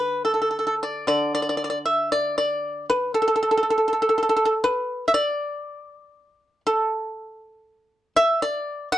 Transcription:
Already playing: D3 B4 D5
0.25 A4
0.34 A4
0.42 A4
0.51 A4
0.59 A4
0.67 A4
0.83 D5
1.07 D3 D5
1.35 D5
1.42 D5
1.49 D5
1.57 D5
1.64 D5
1.70 D5
1.85 E5
2.12 D5
2.38 D5
2.90 B4
3.14 A4
3.22 A4
3.28 A4
3.36 A4
3.43 A4
3.51 A4
3.57 A4
3.63 A4
3.70 A4
3.78 A4
3.88 A4
3.93 A4
4.02 A4
4.09 A4
4.18 A4
4.23 A4
4.29 A4
4.37 A4
4.45 A4
4.64 B4
5.08 E5
5.14 D5
6.67 A4
8.16 E5
8.42 D5
8.92 F#5

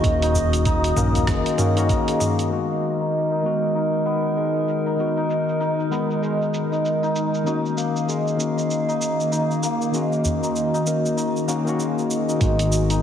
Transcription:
Already playing: D#3 G#3 A#3 C#4 D#4 F#4 D#5
0.02 D#1 D#3 A#3 C#4 F#4 D#6, kick, closed hi-hat, cabasa
0.22 D#4, closed hi-hat, cabasa
0.34 udu, cabasa
0.53 closed hi-hat, cabasa
0.65 D#4, kick, closed hi-hat, cabasa
0.84 closed hi-hat, cabasa
0.96 A#1 D#3 A#3 C#4 A#4, mid tom, cabasa
1.15 closed hi-hat, udu, cabasa
1.27 F#1 G#3, kick, cross-stick, closed hi-hat, cabasa
1.46 closed hi-hat, cabasa
1.57 D#3 A#3 C#4 F#4, mid tom, cabasa
1.75 D#3 A#3 C#4 D#4 F#4, closed hi-hat, cabasa
1.89 A#3, kick, closed hi-hat, cabasa
2.08 G#3, closed hi-hat, cabasa
2.20 mid tom, cabasa
2.39 closed hi-hat, cabasa
2.49 D#3 G#3 B3 D#4 A#4
2.53 F#4
2.70 cabasa
2.83 cabasa
3.01 D#4, cabasa
3.13 cabasa
3.31 D#4, cabasa
3.42 D#3 G#3 B3, cabasa
3.46 F#4
3.63 cabasa
3.75 D#4, cabasa
3.94 cabasa
4.05 B3, cabasa
4.24 cabasa
4.37 G#3, cabasa
4.55 cabasa
4.68 cabasa
4.86 D#4, cabasa
4.96 D#3 G#3 B3 F#4, cabasa
5.17 D#4, cabasa
5.30 cabasa
5.49 cabasa
5.60 D#4, cabasa
5.80 cabasa
5.90 D#3 G#3 B3 A#4, cabasa
6.11 cabasa
6.22 G#3, cabasa
6.42 cabasa
6.54 cabasa
6.72 D#4, cabasa
6.85 cabasa
7.03 D#4, cabasa
7.16 cabasa
7.34 cabasa
7.44 D#3 A#3 C#4 D#4 F#4 F5, cabasa
7.65 cabasa
7.77 A#3, cabasa
7.96 cabasa
8.08 G#3, cabasa
8.27 cabasa
8.37 D#3 A#3 C#4 F#4, cabasa
8.57 D#4, cabasa
8.70 cabasa
8.89 D#4, cabasa
9.02 cabasa
9.20 cabasa
9.32 D#4, cabasa
9.51 cabasa
9.63 A#3, cabasa
9.82 cabasa
9.92 D#3 G#3 A#3 C#4 F#4, cabasa
10.12 cabasa
10.25 udu, cabasa
10.43 D#4, cabasa
10.56 cabasa
10.74 D#4, cabasa
10.85 D#3 A#3 C#4 A#4, cabasa
11.06 cabasa
11.17 D#4, cabasa
11.36 cabasa
11.47 D#3 A#3 C#4 F#4, cabasa
11.65 D#3 A#3 C#4, cabasa
11.69 F#4
11.79 G#3, cabasa
11.98 cabasa
12.11 cabasa
12.28 D#4, cabasa
12.39 G#1 D#3 G#3 B3 F#4 G#5, kick, closed hi-hat, cabasa
12.59 closed hi-hat, cabasa
12.72 cabasa
12.90 D#4, closed hi-hat, cabasa

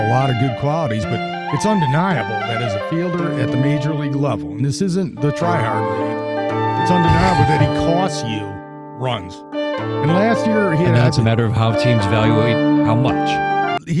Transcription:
Already playing: D3 G3 G5
0.21 F5
0.49 D5
0.63 D5
1.02 F3 F5
1.33 G5
1.50 C6
1.57 A5
2.10 G3
2.15 G5
2.41 F5
2.67 D5
2.80 C5
2.94 C5
3.18 D3
3.23 D5
3.48 A3
3.76 D4
5.17 D4 D5
5.40 A2 A3
5.46 A4
5.70 C4 C5
5.98 D4 D5
6.37 G4
6.49 A2 A4
6.53 A5
6.76 F3
7.03 A3 A4
7.31 G4 G5
7.55 D3 D4
7.60 D5
9.52 D4 D5
9.74 C5
9.78 A2 A3 A4
10.08 C4 C5
10.35 D4 D5
11.64 F4
11.70 D4 D5
11.98 A3 A4
12.23 D3 D4
12.32 D4 D5
12.40 D4
12.50 D4
12.55 D4
12.63 D4
12.70 D4
13.08 G3 G4
13.16 G5
13.50 G4
13.63 F4
13.68 F5

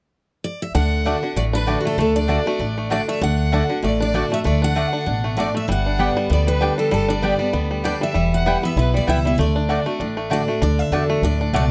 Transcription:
0.44 D5
0.62 E5
0.75 D2 D3 D4 F#5
1.04 D3 A3 D4 F#4 D5 A5
1.22 D3 D4 F#4
1.36 A1 A2 A3 D5
1.53 D4 B4
1.66 D3 A3 D4 F#4 D5 A5
1.80 F#4
1.85 A3 A4
1.98 D2 D3 A3 A4
2.16 D4 D5
2.28 D3 A3 D4 F#4 D5 A5
2.46 A3 D4 F#4
2.59 A1 A2 D4
2.78 A3
2.90 D3 A3 D4 F#4 D5 A5
3.08 A3 E5
3.21 D2 D3 D4 F#5
3.52 D3 A3 D4 F#4 D5 A5
3.69 D3 D4 F#4
3.83 A1 A2 A3 D5
4.00 D4 D5
4.13 D3 A3 D4 F#4 D5 A5
4.30 A3 D4 F#4 E5
4.44 D2 D3 A3 D5
4.62 D4 F#5
4.75 D3 A3 D4 F#4 D5 A5
4.93 D4
5.06 A1 B2 D4
5.24 A3
5.37 A2 A3 D4 F#4 D5 A5
5.55 A3 E5
5.68 G1 G2 G3 F#5
5.86 D4
5.98 D3 G3 B3 G4 D5 G5
6.17 G3
6.30 D2 D3 B3 D5
6.47 G3 B4
6.61 D3 G3 B3 D4 G4 D5 G5
6.78 G3 A4
6.91 G1 G2 G3 A4
7.08 D4 D5
7.22 D3 G3 B3 G4 D5 G5
7.39 G3 B3 G4
7.53 D2 D3 B3
7.71 G3
7.84 D3 G3 B3 D4 G4 D5 G5
8.01 G3 E5
8.14 E1 E2 G3
8.34 F#5
8.46 E3 G3 B3 E4 B4 G5
8.62 B3 E4 E5
8.76 B1 B2 E4 B4
8.94 G3 D5
9.07 C#2 E3 G3 B3 E4 B4 E5 G5
9.25 G3 B3 E4 E5
9.38 D2 D3 A3 D5
9.56 D4
9.69 D3 A3 D4 F#4 D5 A5
9.86 A3 D4 F#4
10.00 A1 A2 D4
10.17 A3
10.30 D3 A3 D4 F#4 D5 A5
10.47 A3 D4 F#4
10.62 D2 D3 D4 D5
10.79 E5
10.91 E2 D3 A3 D4 F#4 D5 A5
11.10 A3
11.22 D2 A2 D4 D5
11.41 D4
11.53 C#2 B2 A3 F#4 D5 A5

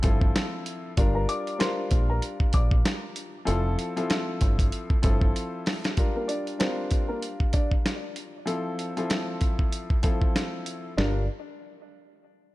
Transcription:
0.02 G1 F3 C4 E4 A4, kick, closed hi-hat
0.21 kick
0.36 snare, closed hi-hat
0.66 closed hi-hat
0.97 G1 G3 D4 F4 A#4, kick, closed hi-hat
1.15 A#4 A#5
1.29 D5 D6, closed hi-hat
1.47 closed hi-hat
1.58 G3 D4 F4 A#4 C5 C6, snare, closed hi-hat
1.91 A#1, kick, closed hi-hat
2.10 A#4 A#5
2.22 closed hi-hat
2.40 kick
2.53 A#1 D5 D6, kick, closed hi-hat
2.71 kick
2.85 snare, closed hi-hat
3.16 closed hi-hat
3.45 F1 F3 C4 E4 A4, closed hi-hat
3.79 closed hi-hat
3.96 F3 C4 E4 A4, closed hi-hat
4.10 snare, closed hi-hat
4.41 G1, kick, closed hi-hat
4.59 kick, closed hi-hat
4.72 closed hi-hat
4.90 kick
5.02 G1 F3 C4 E4 A4, kick, closed hi-hat
5.21 kick
5.36 closed hi-hat
5.66 snare, open hi-hat
5.84 snare, closed hi-hat
5.97 G3 D4 F4 A#4, kick, closed hi-hat
6.16 A#3 A#4
6.28 D4 D5, closed hi-hat
6.47 closed hi-hat
6.59 G3 C4 D4 F4 A#4 C5, snare, closed hi-hat
6.91 kick, closed hi-hat
7.08 A#3 A#4
7.22 closed hi-hat
7.40 kick
7.53 D4 D5, kick, closed hi-hat
7.71 kick
7.86 snare, closed hi-hat
8.16 closed hi-hat
8.46 F3 C4 E4 A4, closed hi-hat
8.79 closed hi-hat
8.97 F3 C4 E4 A4, closed hi-hat
9.10 snare, closed hi-hat
9.41 kick, closed hi-hat
9.59 kick
9.72 closed hi-hat
9.90 kick
10.03 F3 C4 E4 A4, kick, closed hi-hat
10.22 kick
10.36 snare, closed hi-hat
10.66 closed hi-hat
10.97 G1 G3 D4 F4 A#4, snare

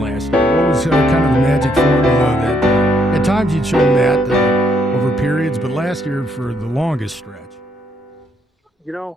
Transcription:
Already playing: C#2 C#3
0.33 B3 E4 G4 A4 C#5
0.91 D2 D3 C4 D4 G4 A4 D5
1.34 B4 G5
1.61 C5 A5
1.76 D2 D3 C4 E4 F#4 B4 D5
2.03 C4 E4 F#4 B4 D5
2.20 A4 F#5
2.47 F#4 D5
2.62 G1 G2 B3 D4 F#4 G4 D5
3.74 B3 D4 F#4 G4 A#4
3.79 B4
4.30 G2 B3 F#4 G4
4.34 D5

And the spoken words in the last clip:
last year, what was uh, kind of the magic formula that uh, at times you'd shown that uh, over periods, but last year for the longest stretch. You know,